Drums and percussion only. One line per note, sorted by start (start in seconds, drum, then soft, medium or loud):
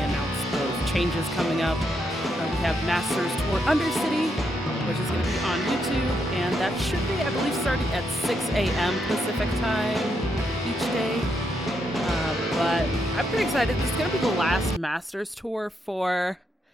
0.09 kick loud
0.09 open hi-hat medium
0.38 open hi-hat medium
0.53 snare loud
0.53 open hi-hat medium
0.81 kick medium
0.81 open hi-hat medium
0.95 kick loud
0.95 open hi-hat medium
1.24 open hi-hat medium
1.38 snare loud
1.38 open hi-hat medium
1.67 kick medium
1.67 open hi-hat medium
1.81 kick loud
1.81 crash loud
2.10 open hi-hat medium
2.24 snare loud
2.24 open hi-hat medium
2.53 kick medium
2.53 open hi-hat medium
2.67 kick loud
2.67 open hi-hat medium
2.95 open hi-hat medium
3.10 snare loud
3.10 open hi-hat medium
3.38 kick medium
3.38 open hi-hat medium
3.53 kick loud
3.53 open hi-hat medium
3.81 open hi-hat medium
3.95 snare loud
3.95 open hi-hat medium
4.23 open hi-hat medium
4.38 kick loud
4.38 snare medium
4.66 high tom medium
4.74 high tom medium
4.81 mid tom medium
5.09 floor tom loud
5.16 floor tom medium
5.24 kick loud
5.24 crash loud
5.67 snare loud
5.67 open hi-hat medium
5.95 kick medium
6.09 kick loud
6.09 open hi-hat medium
6.52 snare loud
6.52 open hi-hat medium
6.80 kick medium
6.95 kick loud
6.95 open hi-hat medium
7.38 snare loud
7.38 open hi-hat medium
7.66 kick medium
7.80 kick loud
7.80 open hi-hat medium
8.23 snare loud
8.23 open hi-hat medium
8.52 kick medium
8.66 kick loud
8.66 crash loud
9.09 snare loud
9.09 open hi-hat medium
9.38 kick medium
9.52 kick loud
9.52 open hi-hat medium
9.95 snare loud
9.95 open hi-hat medium
10.23 kick medium
10.38 kick loud
10.38 open hi-hat medium
10.81 snare loud
10.81 open hi-hat medium
11.23 kick loud
11.23 open hi-hat medium
11.66 snare medium
11.94 snare loud
12.02 snare medium
12.08 kick loud
12.08 crash loud
12.51 snare loud
12.51 open hi-hat medium
12.79 kick medium
12.94 kick loud
12.94 open hi-hat medium
13.37 snare loud
13.37 open hi-hat medium
13.65 kick medium
13.79 kick loud
13.79 open hi-hat medium
14.22 snare loud
14.22 open hi-hat medium
14.50 kick medium
14.65 kick loud
14.65 open hi-hat medium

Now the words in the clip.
announced those changes coming up. Uh, we have Masters Tour Undercity, which is going to be on YouTube, and that should be, I believe, starting at 6 a.m. Pacific time each day. Uh, but I'm pretty excited. This is going to be the last Masters Tour for